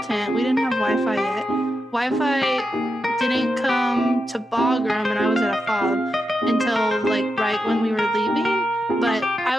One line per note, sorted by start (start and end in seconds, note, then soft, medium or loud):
0.11 0.57 G#4 medium
0.27 0.49 C4 medium
0.27 0.49 F4 medium
0.27 0.49 G#4 medium
0.57 0.62 A#4 medium
0.72 1.15 C5 loud
0.87 1.09 C4 medium
0.87 1.09 F4 medium
0.87 1.10 G4 medium
1.17 1.61 G#4 medium
1.49 1.71 C4 medium
1.49 1.71 D#4 medium
1.49 1.71 G#4 medium
2.10 2.32 C4 medium
2.10 2.33 D#4 medium
2.10 2.33 G#4 medium
2.43 2.58 G4 medium
2.58 3.04 G#4 medium
2.72 2.94 A#3 medium
2.72 2.95 D#4 medium
2.72 2.95 G4 medium
3.04 3.20 A#4 medium
3.21 3.68 C5 loud
3.35 3.56 A#3 medium
3.35 3.56 D#4 medium
3.35 3.56 A#4 medium
3.69 4.10 G4 medium
3.96 4.18 C4 medium
3.96 4.18 E4 medium
3.96 4.18 G4 medium
4.57 4.79 C4 medium
4.57 4.79 E4 medium
4.57 4.80 G4 medium
4.90 4.95 G#4 medium
5.05 5.36 C5 medium
5.19 5.41 C4 medium
5.19 5.41 F4 medium
5.19 5.41 G#4 medium
5.36 5.50 F5 loud
5.53 5.58 D#5 medium
5.67 6.13 F5 medium
5.81 6.02 C4 medium
5.81 6.03 F4 medium
5.81 6.03 G#4 medium
6.14 6.19 D#5 medium
6.30 6.57 D#5 medium
6.42 6.64 C4 medium
6.42 6.64 D#4 medium
6.42 6.64 G#4 medium
6.60 6.65 C5 loud
6.76 6.90 A#4 medium
6.91 6.96 C5 medium
7.03 7.25 C4 medium
7.03 7.26 D#4 medium
7.03 7.26 G#4 medium
7.07 7.27 C5 medium
7.38 7.52 G4 medium
7.53 7.81 G#4 medium
7.66 7.87 A#3 medium
7.66 7.88 D#4 medium
7.66 7.88 G4 medium
7.99 8.44 A#4 medium
8.26 8.49 A#3 medium
8.26 8.49 D#4 medium
8.26 8.49 G4 medium
8.45 9.07 A#4 medium
8.89 9.11 C4 medium
8.89 9.11 F4 medium
8.89 9.11 G#4 medium
9.07 9.12 G#4 medium
9.22 9.36 G4 medium
9.38 9.50 F4 medium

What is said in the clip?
tent. We didn't have Wi-Fi yet. Wi-Fi didn't come to Bagram and I was at a fob until like right when we were leaving. But I